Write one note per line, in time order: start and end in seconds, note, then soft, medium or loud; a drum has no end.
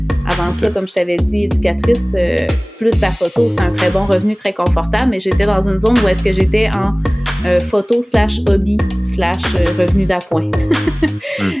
0.10 0.44 F#1 loud
0.10 kick medium
0.10 cross-stick loud
0.10 closed hi-hat medium
0.31 clap loud
0.31 closed hi-hat medium
0.42 0.73 D#2 loud
0.64 closed hi-hat medium
0.97 closed hi-hat medium
1.18 1.42 C#2 loud
1.18 kick loud
1.18 closed hi-hat medium
1.40 1.51 E2 loud
1.51 1.82 C#2 loud
1.51 kick loud
1.51 closed hi-hat medium
1.84 2.29 B1 loud
1.84 kick loud
1.84 cross-stick medium
1.84 closed hi-hat medium
1.95 closed hi-hat medium
2.27 2.48 E2 loud
2.38 closed hi-hat medium
2.49 kick loud
2.49 snare medium
2.92 3.13 G#1 loud
2.92 kick loud
2.92 closed hi-hat medium
2.92 crash loud
3.25 closed hi-hat medium
3.36 3.57 G#2 loud
3.58 3.92 G#2 loud
3.58 kick loud
3.58 cross-stick loud
3.58 closed hi-hat medium
3.79 clap loud
3.79 closed hi-hat medium
3.90 4.08 F#1 loud
4.07 4.22 G#2 loud
4.12 closed hi-hat medium
4.45 closed hi-hat medium
4.66 5.00 A1 loud
4.66 kick loud
4.66 closed hi-hat medium
4.99 5.09 C#2 loud
4.99 closed hi-hat medium
5.31 5.94 A1 loud
5.31 kick loud
5.31 cross-stick loud
5.31 closed hi-hat medium
5.43 closed hi-hat medium
5.86 closed hi-hat medium
5.97 6.38 A1 loud
5.97 clap loud
6.18 closed hi-hat medium
6.40 6.74 G#1 loud
6.40 kick loud
6.40 closed hi-hat medium
6.73 6.83 B2 loud
6.73 closed hi-hat medium
6.84 7.04 G#1 loud
7.05 7.40 F#1 loud
7.05 kick loud
7.05 cross-stick loud
7.05 closed hi-hat medium
7.27 clap loud
7.27 closed hi-hat medium
7.38 7.69 D#2 loud
7.60 closed hi-hat medium
7.92 closed hi-hat medium
8.14 8.37 C#2 loud
8.14 kick loud
8.14 closed hi-hat medium
8.36 8.46 E2 loud
8.47 8.78 C#2 loud
8.47 kick loud
8.47 closed hi-hat medium
8.79 9.24 B1 loud
8.79 kick loud
8.79 cross-stick loud
8.79 closed hi-hat medium
8.90 closed hi-hat medium
9.23 9.43 E2 loud
9.34 closed hi-hat medium
9.44 9.55 C#2 loud
9.44 clap loud
9.55 9.87 G#2 loud
9.55 kick loud
9.66 cross-stick medium
9.66 clap medium
9.66 closed hi-hat medium
9.88 10.09 G#1 loud
9.88 kick loud
9.88 closed hi-hat medium
10.21 closed hi-hat medium
10.32 10.52 G#2 loud
10.53 10.87 G#2 loud
10.53 kick loud
10.53 cross-stick loud
10.53 closed hi-hat medium
10.74 clap loud
10.74 closed hi-hat medium
10.86 11.04 F#1 loud
11.02 11.18 G#2 loud
11.08 closed hi-hat medium
11.40 closed hi-hat medium